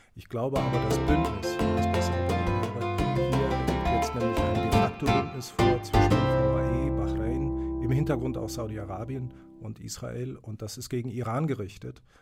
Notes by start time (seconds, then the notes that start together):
0.55 C2 C3 E3 G3 C4 E4, high bongo, high conga
0.73 G3 C4 E4 G4, high conga
0.90 C3 E3 G3 C4 E4, high bongo, high conga
1.08 D2 F4, high conga
1.25 A4, muted steel-string acoustic guitar stroke, high bongo, high conga
1.43 A3 C4 F4 C5, high conga
1.59 F2 D3 A3 C4 F4, high bongo, low bongo, high conga
1.77 A3 C4 F4, high conga
1.94 F3 G3 C4 F4, high bongo
2.12 G3 C4 F4, high conga
2.29 F3 G3 C4 F4, high bongo, high conga
2.47 G2 B4, high bongo, high conga
2.63 muted steel-string acoustic guitar stroke, high bongo, high conga
2.81 B3 F4, high bongo, high conga
2.98 C2 G3 B3 F4, high bongo, low bongo, high conga
3.15 B3 F4 C5, high bongo, high conga
3.32 C3 E3 G3 C4 E4, high bongo, high conga
3.50 G3 C4 E4 G4, high conga
3.67 C3 E3 G3 C4 E4, high bongo, high conga
3.85 D2 F4, high conga
4.02 A4, muted steel-string acoustic guitar stroke, high bongo, high conga
4.20 A3 C4 F4 C5, high conga
4.37 F2 D3 A3 C4 F4, high bongo, low bongo, high conga
4.55 A3 C4 F4, high conga
4.72 F2 G3 A3 C4 F4 G4 A4, high bongo, low conga
5.06 F2 G3 A3 C4 F4 G4 A4, high bongo, low conga
5.59 G1 G3 B3 D4 F4 G4, high bongo, low conga
5.93 G1 G3 B3 D4 F4 G4, high bongo, low conga
6.10 C2 C3 E3 G3 C4 E4 G4 C5, low bongo, low conga